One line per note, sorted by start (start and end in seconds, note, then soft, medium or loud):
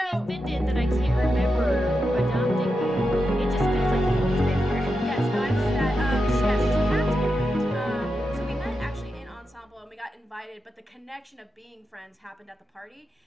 0.12 2.62 B1 medium
0.12 0.21 B2 medium
0.12 2.63 D#3 medium
0.12 2.63 F#3 medium
0.12 0.22 G#3 medium
0.12 2.63 B3 medium
0.12 2.63 F#4 medium
0.12 10.25 G#4 medium
0.12 10.25 G#5 medium
0.28 0.37 F#3 medium
0.44 0.49 B3 medium
0.44 0.50 D#4 medium
0.60 0.66 G#3 medium
0.60 0.65 D#4 medium
0.76 0.85 D#3 medium
0.76 0.90 A#3 medium
0.91 1.01 G#3 medium
0.91 1.05 B3 medium
1.07 1.13 B2 medium
1.07 1.71 D#5 loud
1.23 1.32 B2 medium
1.23 1.29 D#4 medium
1.39 1.48 F#3 medium
1.39 1.45 G#3 medium
1.55 1.69 A#3 medium
1.55 1.60 B3 medium
1.71 1.80 G#3 medium
1.71 1.76 D#4 medium
1.71 2.03 C#5 loud
1.87 1.95 D#3 medium
2.02 2.15 B3 medium
2.02 2.08 D#4 medium
2.02 2.67 B4 loud
2.18 2.23 B2 loud
2.18 2.24 G#3 medium
2.34 2.43 B2 medium
2.34 2.48 A#3 medium
2.50 2.58 F#3 loud
2.50 2.59 G#3 medium
2.65 5.15 F#1 medium
2.65 5.15 C#3 medium
2.65 2.71 F#3 medium
2.65 5.16 F#3 medium
2.65 5.16 A#3 medium
2.65 3.30 A#4 loud
2.65 5.16 F5 medium
2.81 2.86 A#3 medium
2.81 2.87 D#4 medium
2.97 3.06 A#2 loud
2.97 3.03 G#3 medium
3.13 3.26 F#3 loud
3.13 3.27 A#3 medium
3.28 3.34 F#2 medium
3.28 3.38 G#3 medium
3.28 3.59 G#4 medium
3.44 3.53 F#2 medium
3.60 3.69 C#3 loud
3.60 3.66 D#4 medium
3.60 4.82 F#4 medium
3.76 3.81 F#3 medium
3.76 3.82 G#3 medium
3.92 3.97 A#3 medium
3.92 4.06 A#3 medium
4.07 4.16 A#2 loud
4.07 4.17 G#3 medium
4.23 4.36 F#3 medium
4.39 4.44 F#2 loud
4.39 4.45 D#4 medium
4.55 4.64 F#2 medium
4.55 4.61 G#3 medium
4.71 4.79 C#3 loud
4.71 4.85 A#3 medium
4.86 4.92 F#3 medium
4.86 4.96 G#3 medium
5.02 5.08 A#3 medium
5.18 7.68 G#1 medium
5.18 5.27 B2 loud
5.18 7.68 D#3 medium
5.18 10.19 G#3 medium
5.18 7.68 B3 medium
5.18 5.24 D#4 medium
5.18 7.68 F#4 medium
5.33 5.47 G#3 loud
5.33 5.40 G#3 medium
5.49 5.55 G#2 loud
5.49 5.64 A#3 medium
5.65 5.74 G#2 medium
5.65 5.75 G#3 medium
5.81 5.90 D#3 loud
5.97 6.02 G#3 medium
5.97 6.03 D#4 medium
6.12 6.19 G#3 medium
6.12 6.18 B3 medium
6.12 7.03 D#5 loud
6.28 6.37 B2 medium
6.28 6.43 A#3 medium
6.44 6.57 G#3 loud
6.44 6.54 G#3 medium
6.59 6.65 G#2 loud
6.76 6.84 G#2 medium
6.76 6.82 D#4 medium
6.91 7.00 D#3 loud
6.91 6.98 G#3 medium
7.07 7.12 G#3 medium
7.07 7.22 A#3 medium
7.07 7.67 B4 medium
7.23 7.33 G#3 medium
7.23 7.28 B3 medium
7.39 7.48 B2 medium
7.54 7.68 G#3 loud
7.54 7.61 D#4 medium
7.71 10.20 A#1 medium
7.71 7.76 A#2 loud
7.71 10.21 C#3 medium
7.71 7.77 G#3 medium
7.71 10.21 A#3 medium
7.71 10.21 F4 medium
7.71 9.56 C#5 loud
7.86 7.95 A#2 medium
7.86 8.01 A#3 medium
8.02 8.11 F3 loud
8.02 8.12 G#3 medium
8.18 8.23 A#3 medium
8.34 8.39 C#4 medium
8.34 8.40 D#4 medium
8.49 8.58 C#3 loud
8.49 8.55 G#3 medium
8.65 8.78 A#3 loud
8.65 8.80 A#3 medium
8.81 8.86 A#2 loud
8.81 8.91 G#3 medium
8.97 9.06 A#2 medium
9.13 9.21 F3 loud
9.13 9.19 D#4 medium
9.28 9.34 F3 medium
9.28 9.34 G#3 medium
9.44 9.53 F3 medium
9.44 9.59 A#3 medium
9.60 9.70 G#3 medium
9.60 9.69 A#3 loud
9.76 9.85 A#2 loud
9.92 10.00 C#3 medium
9.92 9.98 D#4 medium
10.08 10.13 A#2 medium
10.08 10.13 G#3 medium